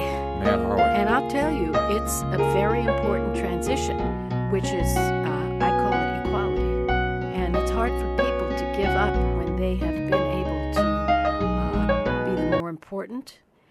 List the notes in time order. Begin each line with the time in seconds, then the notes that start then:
Already playing: C#2 C#3 F4 G#4 C#5
0.12 F4
0.45 A#3 D#5
0.77 F4 F5
1.08 D#2 G#4
1.41 B1 A#3
1.73 C#2 C#3 D#5
2.06 F4
2.22 C#2
2.38 G#4 A#4
2.70 F4
2.88 C#5
3.03 A#3
3.35 F4
3.66 D#2 G#4
3.99 B1 B2
4.30 B2
4.63 C#4
4.80 B1
4.96 F#4 F#5
5.27 C#4
5.60 B3 G#5
5.92 C#4 F#5
6.25 C#2 F#4
6.56 A#1 B3
6.89 B1 F#5
7.21 C#4
7.38 B1
7.54 F#4 D#5
7.87 C#4
8.18 B3 C#5
8.50 C#4
8.83 C#2 F#4 F#5
9.14 A#1 B3
9.47 B1
9.81 D#4
9.96 C#2
10.12 G#4 C#5
10.45 D#4
10.76 G#3 D#5
11.08 D#4 F5
11.25 D#5
11.40 B1 G#4
11.73 A#1 G#3
11.89 C#5
12.05 B1 B2 B4
12.37 D#4
12.52 D#2 C#5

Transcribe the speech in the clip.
Man, are we? and I'll tell you, it's a very important transition, which is uh, I call it equality, and it's hard for people to give up when they have been able to uh, be the more important,